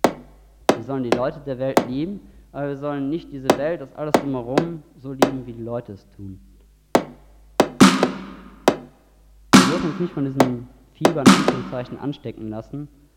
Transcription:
\new DrumStaff \with { instrumentName = "Drums" } \drummode { \time 4/4 \tempo 4 = 139 bd4 r8 bd8 r8 bd8 r4 | bd4 r4 r4 r4 | bd4 r8 bd8 r8 bd8 r4 | bd4 r4 r4 r4 |
bd4 r8 bd8 sn8 bd8 r4 | bd4 r4 sn4 r4 | bd4 r8 bd8 sn8 bd8 r4 | }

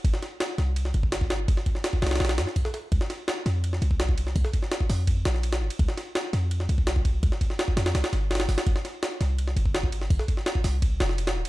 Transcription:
<<
  \new Staff \with { instrumentName = "808-style bass" } { \clef bass \time 4/4 \key c \dorian \tempo 4 = 167 g,,8 r4 c,4 g,,4. | g,,8 r4 c,8 bes,,8 g,8 r4 | c,8 r4 f,4 c,4. | c,8 r4 f,4 bes,,4 g,,8 |
c,8 r4 f,4 c,4. | c,8 r4 f,8 c,8 g,,4 g,,8 | g,,8 r4 c,4 g,,4. | g,,8 r4 c,4 f,,4 d,,8 | }
  \new DrumStaff \with { instrumentName = "Drums" } \drummode { \time 4/4 <bd cymr>16 sn16 <cymr sn>8 <cymr sn>8 <cymr sn>8 cymr16 sn16 cymr16 bd16 <cymr sn>16 bd16 <cymr sn>8 | <bd cymr>16 sn16 <bd cymr>16 sn16 <cymr sn>16 bd16 <cymr sn>32 <cymr sn>32 <cymr sn>32 <cymr sn>32 <cymr sn>32 <cymr sn>32 <cymr sn>16 <cymr sn>16 sn16 <bd cymr>16 sn16 <cymr sn>8 | <bd cymr>16 sn16 <cymr sn>8 <cymr sn>8 <cymr sn>8 cymr16 sn16 cymr16 bd16 <cymr sn>16 bd16 cymr16 sn16 | <bd cymr>16 sn16 <bd cymr>16 sn16 <cymr sn>16 bd16 <hho sn>8 <bd cymr>8 <cymr sn>16 sn16 cymr16 <cymr sn>8 cymr16 |
<bd cymr>16 sn16 <cymr sn>8 <cymr sn>8 <cymr sn>8 cymr16 sn16 cymr16 bd16 <cymr sn>16 bd16 <bd cymr>8 | <bd cymr>16 sn16 <bd cymr>16 sn16 <cymr sn>16 bd16 <cymr sn>16 <cymr sn>16 <cymr sn>16 <cymr sn>16 <cymr sn>8 <cymr sn>32 <cymr sn>32 <cymr sn>16 <hho sn>16 <cymr sn>16 | <bd cymr>16 sn16 <cymr sn>8 <cymr sn>8 <cymr sn>8 cymr16 sn16 cymr16 bd16 <cymr sn>16 bd16 cymr16 sn16 | <bd cymr>16 sn16 <bd cymr>16 sn16 <cymr sn>16 bd16 <hho sn>8 <bd cymr>8 <cymr sn>16 sn16 cymr16 <cymr sn>8 cymr16 | }
>>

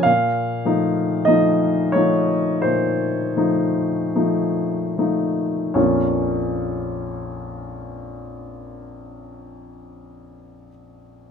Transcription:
<<
  \new Staff \with { instrumentName = "Grand piano" } { \time 4/4 \key bes \minor \tempo 4 = 43 f''4 ees''8 des''8 c''4. r8 | <bes,, f, f bes des' f' des''>1 | }
  \new Staff \with { instrumentName = "Grand piano" } { \time 4/4 \key bes \minor bes,8 <f a ees'>8 <f a ees'>8 <f a ees'>8 bes,8 <f a ees'>8 <f a ees'>8 <f a ees'>8 | r1 | }
>>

